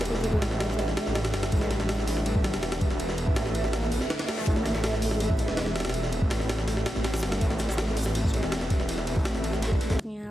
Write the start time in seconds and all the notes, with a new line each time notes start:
Already playing: E1
0.01 snare, ride
0.05 ride
0.15 snare
0.24 ride
0.33 A1, kick
0.42 snare, ride
0.51 snare
0.60 snare, ride
0.70 snare
0.79 snare, ride
0.88 snare
0.97 snare, ride
1.06 A1, snare
1.15 snare, ride
1.25 snare, ride
1.34 G1, snare, ride
1.43 snare, ride
1.52 A1, kick, ride
1.61 snare
1.71 snare, ride
1.80 A1, snare
1.89 snare, ride
1.98 snare
2.08 open hi-hat
2.17 snare
2.26 ride
2.35 kick
2.44 snare, ride
2.54 E1, snare, ride
2.63 snare, ride
2.72 snare, ride
2.81 kick, ride
2.90 E1, snare
3.00 ride
3.09 snare
3.18 ride
3.27 A1, kick
3.36 snare, ride
3.46 snare
3.55 ride
3.64 snare
3.73 snare, ride, reverse cymbal
3.83 snare
3.92 A1, open hi-hat
4.01 snare
4.10 snare, ride
4.19 snare, ride
4.29 snare, ride
4.38 snare
4.47 A1, kick, closed hi-hat, ride
4.56 snare
4.66 snare, closed hi-hat, ride
4.74 A1, snare
4.84 snare, closed hi-hat, ride
4.93 snare
5.02 closed hi-hat, open hi-hat
5.11 snare, closed hi-hat
5.20 closed hi-hat, ride
5.30 kick
5.39 closed hi-hat, ride
5.48 E1, snare
5.57 snare, closed hi-hat, ride
5.66 snare
5.76 snare, closed hi-hat, ride
5.80 snare, ride
5.85 E1, snare, ride
5.89 snare, ride
5.94 closed hi-hat, ride
6.03 snare
6.12 ride
6.22 A1, kick
6.30 snare, closed hi-hat, ride
6.40 snare, closed hi-hat
6.49 snare, closed hi-hat, ride
6.58 snare
6.68 snare, closed hi-hat, ride
6.77 snare
6.86 snare, closed hi-hat, ride
6.95 A1, snare
7.04 snare, closed hi-hat, ride
7.14 snare, ride
7.23 G1, snare, closed hi-hat, ride
7.32 snare, ride
7.41 A1, kick, closed hi-hat, ride
7.50 snare
7.60 snare, closed hi-hat, ride
7.68 A1, snare
7.77 snare, closed hi-hat, ride
7.87 snare
7.97 closed hi-hat, open hi-hat
8.05 snare, closed hi-hat
8.15 closed hi-hat, ride
8.24 kick
8.34 closed hi-hat, ride
8.43 E1, snare
8.52 snare, closed hi-hat, ride
8.61 snare
8.70 kick, snare, closed hi-hat, ride
8.79 E1, snare
8.89 closed hi-hat, ride
8.98 snare
9.07 open hi-hat, ride
9.16 A1, kick
9.25 snare, closed hi-hat, ride
9.35 snare, closed hi-hat
9.44 closed hi-hat, ride
9.53 snare
9.62 snare, closed hi-hat, ride
9.72 kick
9.81 snare, closed hi-hat, ride
9.90 A1, kick, snare, closed hi-hat